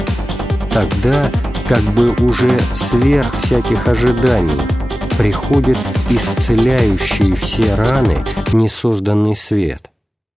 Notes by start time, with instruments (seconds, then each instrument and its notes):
Already playing: synth drone G3 C4
0.08 acid bass A#3, kick, snare, closed hi-hat, shekere
0.18 analog synth bass G1, closed hi-hat, high bongo
0.29 analog synth bass G1, acid bass F3, open hi-hat, shekere
0.39 analog synth bass G1, closed hi-hat, high bongo, shekere
0.50 acid bass G4, kick, closed hi-hat, shekere
0.60 analog synth bass G1, acid bass G3, closed hi-hat
0.71 analog synth bass G1, acid bass A#3, open hi-hat, high bongo, shekere
0.81 analog synth bass G1, closed hi-hat, shekere
0.92 acid bass F3, kick, snare, closed hi-hat, high bongo
1.02 analog synth bass G1, closed hi-hat
1.13 analog synth bass G1, acid bass G4, open hi-hat, shekere
1.23 analog synth bass G1, acid bass G3, closed hi-hat, high bongo, shekere
1.33 acid bass A#3, kick, closed hi-hat, shekere
1.44 analog synth bass G1, closed hi-hat, high bongo
1.54 analog synth bass G1, acid bass F3, open hi-hat, shekere
1.60 closed hi-hat
1.65 analog synth bass G1, closed hi-hat, shekere
1.76 acid bass G4, kick, snare, closed hi-hat, high bongo
1.86 analog synth bass G1, acid bass G3, closed hi-hat
1.97 analog synth bass G1, acid bass A#3, open hi-hat, high bongo, shekere
2.07 analog synth bass G1, closed hi-hat, shekere
2.18 acid bass F3, kick, closed hi-hat, shekere
2.28 analog synth bass G1, closed hi-hat, high bongo
2.39 analog synth bass G2, acid bass G4, open hi-hat, shekere
2.49 analog synth bass G2, acid bass G3, snare, closed hi-hat, high bongo, shekere
2.60 acid bass A#3, kick, snare, closed hi-hat, shekere
2.70 analog synth bass G1, closed hi-hat
2.80 analog synth bass G2, acid bass F3, open hi-hat, high bongo, shekere
2.90 analog synth bass G1, closed hi-hat, shekere
3.02 acid bass G4, kick, closed hi-hat, high bongo, shekere
3.12 analog synth bass G1, acid bass G3, closed hi-hat
3.22 analog synth bass G1, acid bass A#3, open hi-hat, shekere
3.28 closed hi-hat
3.33 analog synth bass G1, closed hi-hat, high bongo, shekere
3.44 acid bass F3, kick, snare, closed hi-hat, shekere
3.54 analog synth bass G1, closed hi-hat, high bongo
3.65 analog synth bass G1, acid bass G4, open hi-hat, shekere
3.75 analog synth bass G1, acid bass G3, closed hi-hat, shekere
3.86 acid bass A#3, kick, closed hi-hat, high bongo, shekere
3.96 analog synth bass G1, closed hi-hat
4.07 analog synth bass G1, acid bass F3, open hi-hat, high bongo, shekere
4.17 analog synth bass G1, closed hi-hat, shekere
4.27 acid bass G4, kick, snare, closed hi-hat, shekere
4.38 analog synth bass G1, acid bass G3, closed hi-hat, high bongo
4.48 analog synth bass G1, acid bass A#3, open hi-hat, shekere
4.59 analog synth bass G1, closed hi-hat, high bongo, shekere
4.69 acid bass F3, kick, closed hi-hat, shekere
4.80 analog synth bass G1, closed hi-hat
4.90 analog synth bass G1, acid bass G4, open hi-hat, high bongo, shekere
4.96 closed hi-hat
5.01 analog synth bass G1, acid bass G3, closed hi-hat, shekere
5.11 acid bass A#3, kick, snare, closed hi-hat, high bongo, shekere
5.22 analog synth bass G1, closed hi-hat
5.32 analog synth bass G1, acid bass F3, open hi-hat, shekere
5.43 analog synth bass G1, closed hi-hat, high bongo, shekere
5.53 acid bass G4, kick, closed hi-hat, shekere
5.64 analog synth bass G1, acid bass G3, closed hi-hat, high bongo
5.74 analog synth bass G2, acid bass G#3, open hi-hat, shekere
5.85 analog synth bass G2, snare, closed hi-hat, shekere
5.95 acid bass G3, kick, snare, closed hi-hat, high bongo, shekere
6.06 analog synth bass G1, acid bass G3, snare, closed hi-hat
6.16 analog synth bass G1, open hi-hat, high bongo, shekere
6.23 analog synth bass G2, acid bass G3, snare, closed hi-hat, shekere
6.37 synth drone G3 D4, acid bass G4, kick, closed hi-hat, high bongo, shekere
6.48 analog synth bass G1, acid bass G3, closed hi-hat
6.58 analog synth bass G1, acid bass G4, open hi-hat, high bongo, shekere
6.64 closed hi-hat
6.69 analog synth bass G1, closed hi-hat, shekere
6.79 acid bass F3, kick, snare, closed hi-hat, shekere
6.90 analog synth bass G1, closed hi-hat, high bongo
7.00 analog synth bass G1, acid bass G4, open hi-hat, shekere
7.10 analog synth bass G1, acid bass G3, closed hi-hat, high bongo, shekere
7.21 acid bass G4, kick, closed hi-hat, shekere
7.32 analog synth bass G1, closed hi-hat
7.42 analog synth bass G1, acid bass F3, open hi-hat, high bongo, shekere
7.53 analog synth bass G1, closed hi-hat, shekere
7.63 acid bass G4, kick, snare, closed hi-hat, high bongo, shekere
7.74 analog synth bass G1, acid bass G3, closed hi-hat
7.84 analog synth bass G1, acid bass G4, open hi-hat, shekere
7.95 analog synth bass G1, closed hi-hat, high bongo, shekere
8.05 acid bass F3, kick, closed hi-hat, shekere
8.16 analog synth bass G1, closed hi-hat, high bongo
8.26 analog synth bass G1, acid bass G4, open hi-hat, shekere
8.31 closed hi-hat
8.37 analog synth bass G1, acid bass G3, closed hi-hat, shekere
8.47 acid bass G4, kick, snare, closed hi-hat, high bongo, shekere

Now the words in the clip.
Тогда, как бы уже сверх всяких ожиданий, приходит исцеляющий все раны несозданный свет.